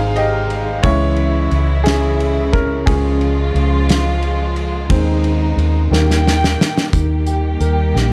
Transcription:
0.00 0.80 G#1 medium
0.00 0.83 C3 medium
0.00 0.80 D#3 medium
0.00 0.86 D#3 medium
0.00 0.85 G#3 soft
0.00 2.83 G#3 medium
0.00 0.86 C4 medium
0.00 0.83 D#4 medium
0.00 0.86 D#4 medium
0.00 0.14 G#4 medium
0.00 0.86 C5 medium
0.00 0.17 F5 medium
0.16 0.81 G4 medium
0.16 0.86 D#5 loud
0.16 ride soft
0.50 ride soft
0.83 1.47 C#2 loud
0.83 4.86 C#3 medium
0.83 2.84 E3 medium
0.83 1.81 E3 soft
0.83 1.82 G#3 medium
0.83 1.82 C#4 medium
0.83 2.84 E4 medium
0.83 1.57 E4 medium
0.83 1.55 C#5 medium
0.83 kick loud
0.83 ride medium
1.16 ride soft
1.51 2.83 C#2 loud
1.51 ride soft
1.84 2.49 C#4 medium
1.84 2.48 G#4 medium
1.84 snare loud
1.84 ride medium
2.20 ride soft
2.53 2.85 C#4 medium
2.53 2.88 A#4 medium
2.53 kick medium
2.53 ride soft
2.86 3.51 C#2 loud
2.86 3.32 F3 medium
2.86 4.88 F3 medium
2.86 5.88 G#3 medium
2.86 3.32 G#3 medium
2.86 6.22 C#4 medium
2.86 4.88 F4 medium
2.86 6.21 G#4 medium
2.86 kick loud
2.86 ride medium
3.21 ride soft
3.55 4.86 C#2 loud
3.55 ride soft
3.89 snare loud
3.89 ride medium
4.22 ride soft
4.56 ride soft
4.89 5.54 D#2 loud
4.89 5.87 D#3 medium
4.89 5.91 D#3 medium
4.89 5.87 G#3 soft
4.89 5.88 C4 medium
4.89 5.91 D#4 medium
4.89 kick loud
4.89 ride medium
5.24 ride soft
5.57 5.89 D#2 medium
5.57 ride soft
5.91 6.55 D#2 loud
5.91 6.89 D#3 soft
5.91 6.91 D#3 medium
5.91 6.89 A#3 medium
5.91 6.91 A#3 medium
5.91 6.89 G4 soft
5.91 6.92 G5 medium
5.91 snare medium
6.11 snare soft
6.27 snare medium
6.44 snare medium
6.61 snare loud
6.78 snare medium
6.92 7.57 D#2 medium
6.92 8.12 D#3 medium
6.92 8.12 G3 medium
6.92 8.12 A#3 medium
6.92 8.12 G4 medium
6.92 kick loud
6.92 closed hi-hat medium
7.26 7.93 G4 soft
7.26 closed hi-hat soft
7.60 7.92 D#2 medium
7.60 8.12 A#4 soft
7.60 closed hi-hat soft
7.94 8.12 A#1 medium
7.94 8.12 G4 soft
7.94 snare soft

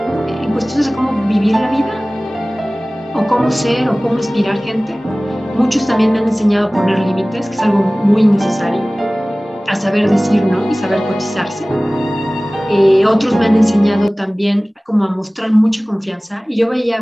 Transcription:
0.00 0.13 D#2 soft
0.00 0.10 D#3 soft
0.00 0.11 C#4 soft
0.00 0.12 F4 soft
0.00 0.12 G4 soft
0.00 5.00 G4 medium
0.00 0.16 A4 medium
0.00 0.12 A#4 medium
0.00 1.47 C5 soft
0.00 0.12 C#5 soft
0.00 0.97 F5 medium
0.00 0.13 G5 medium
0.07 3.38 F2 soft
0.07 3.38 C3 soft
0.07 3.36 E3 medium
0.07 3.36 A3 medium
0.07 3.36 D4 medium
0.12 3.40 E3 soft
0.12 3.41 D4 soft
0.16 3.42 G4 soft
0.16 3.43 A4 soft
0.97 1.53 C6 medium
1.54 3.13 C5 medium
1.54 2.57 E5 medium
1.54 2.36 A5 medium
2.35 2.60 F5 medium
2.59 3.16 E5 medium
3.17 3.39 D5 medium
3.38 5.04 C2 soft
3.38 5.03 C3 soft
3.38 5.04 C3 medium
3.38 5.06 D#3 soft
3.38 5.04 A#3 medium
3.38 6.69 C4 medium
3.38 5.04 A#4 medium
3.42 5.06 D3 soft
3.42 5.88 G4 soft
3.42 5.07 A#4 medium
3.42 5.87 D#5 medium
5.04 6.72 F2 soft
5.04 6.72 C3 soft
5.04 6.72 D#3 medium
5.04 6.73 G3 soft
5.04 6.71 A3 soft
5.04 6.74 D#4 soft
5.04 6.72 F4 soft
5.04 6.71 C5 medium
5.09 6.75 A4 soft
5.90 6.70 D#5 soft
5.90 6.71 A5 soft
5.90 6.76 C6 medium
6.71 10.04 A#2 medium
6.71 10.04 F3 soft
6.71 10.05 C4 soft
6.71 8.38 D4 soft
6.71 10.02 F4 medium
6.71 7.53 A#5 medium
6.76 10.03 D3 medium
6.76 10.03 A#3 medium
6.76 10.03 C4 medium
6.76 7.59 C5 medium
6.76 7.58 D5 medium
6.76 8.38 F5 medium
7.58 8.41 C5 medium
7.58 8.40 D5 medium
7.58 8.37 A5 medium
8.38 10.04 G3 soft
8.38 10.06 A#3 soft
8.38 10.05 D4 soft
8.38 10.05 F4 soft
8.38 8.98 D5 medium
8.38 8.99 G5 medium
8.43 10.02 C5 medium
8.98 10.02 A4 medium
8.98 9.82 D5 medium
8.98 9.76 F5 medium
9.84 10.05 D5 medium
10.03 11.68 G#2 medium
10.03 11.69 D#3 soft
10.03 11.69 B3 soft
10.07 13.31 D#3 medium
10.07 11.70 G#3 medium
10.07 11.70 B3 medium
10.07 10.91 F#4 soft
10.07 11.69 F#4 medium
10.07 11.69 G#4 medium
10.07 10.10 B4 medium
10.07 10.90 B4 medium
10.12 10.93 F5 medium
10.92 11.68 F#4 soft
10.92 11.67 B4 soft
10.92 11.68 D#5 medium
11.69 13.32 C#2 medium
11.69 13.33 G#2 soft
11.69 13.33 D#3 soft
11.69 13.33 B3 soft
11.69 13.33 B3 medium
11.69 14.08 C#4 medium
11.69 13.33 F4 soft
11.69 13.33 G#4 medium
11.69 13.32 A#5 medium
12.53 13.30 A#4 soft
12.53 13.30 B4 soft
12.53 13.36 G5 medium
13.31 14.08 F#2 soft
13.31 14.08 F3 soft
13.31 14.08 F#3 soft
13.31 14.08 G#3 soft
13.31 14.08 G#3 medium
13.31 14.08 A#3 medium
13.31 14.08 G#4 medium
13.31 14.08 A#4 medium
13.31 14.08 C#5 soft
13.31 14.08 G#5 medium
13.35 14.08 F5 medium

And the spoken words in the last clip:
en cuestiones de cómo vivir la vida o cómo ser o cómo inspirar gente. Muchos también me han enseñado a poner límites, que es algo muy necesario, a saber decir no y saber cotizarse. Eh, otros me han enseñado también como a mostrar mucha confianza y yo veía a